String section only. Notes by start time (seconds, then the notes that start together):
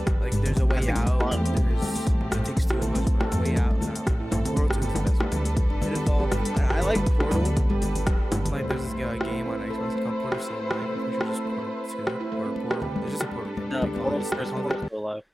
Already playing: G3 D4 A4 B4
0.57 A3 C4 G4
2.57 A4
4.57 G3 D4 B4
8.56 A3 E4 B4 C5
12.57 G3 D4 A4